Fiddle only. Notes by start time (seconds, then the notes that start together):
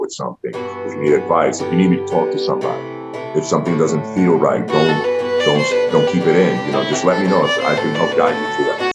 4.71 F#4
4.89 A4
5.04 B4
5.22 B4
5.40 D5
5.57 C5
5.71 B4
5.90 B4
6.07 G4
6.23 G4
6.74 E4
6.93 G4
7.11 A4
7.27 A4
7.45 D5
7.60 C5
7.77 A4
7.95 D5
8.12 B4
8.28 A4
8.80 F#4